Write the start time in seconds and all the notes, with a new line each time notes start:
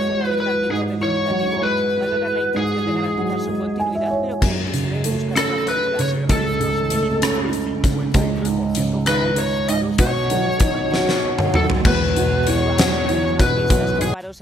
Already playing: G#2 E3 F#3 G#3 C#5
0.27 B4
0.40 B4
0.70 G#2 G#4
1.00 E3 C#5
1.30 F#3
1.61 G#3 B4
2.55 G#2 G#4
2.85 E3
3.17 F#3
3.49 G#3
3.80 G#5
3.95 E5
4.10 C#5
4.42 F#2, kick, crash
4.74 C#3, closed hi-hat
5.04 A3, closed hi-hat
5.36 C#4 A4, cross-stick, closed hi-hat
5.67 B4, closed hi-hat
5.99 C#3 C#5, closed hi-hat
6.29 C#2 A4, kick, closed hi-hat
6.60 C#3, closed hi-hat
6.90 A3, closed hi-hat
7.22 C#4, cross-stick, closed hi-hat
7.53 closed hi-hat
7.84 C#3, kick, closed hi-hat
8.14 C#2, kick, closed hi-hat
8.45 G#2, closed hi-hat
8.75 C#3, closed hi-hat
9.06 D#3 B4, cross-stick, closed hi-hat
9.36 C#5, closed hi-hat
9.68 G#2 D#5, closed hi-hat
9.98 B2 C#5, kick, closed hi-hat
10.30 F#3, closed hi-hat
10.60 D#4, kick, closed hi-hat
10.92 F#4, snare
11.09 snare
11.38 mid tom
11.54 F#3 A4, mid tom
11.70 floor tom
11.85 E1 E2 B4, kick, crash
12.16 B2, closed hi-hat
12.47 E3 C#5, closed hi-hat
12.78 F#3, snare, closed hi-hat
13.09 E3, closed hi-hat
13.40 B2 B4, kick, closed hi-hat
13.70 B1, kick, closed hi-hat
14.01 B2 G#4, closed hi-hat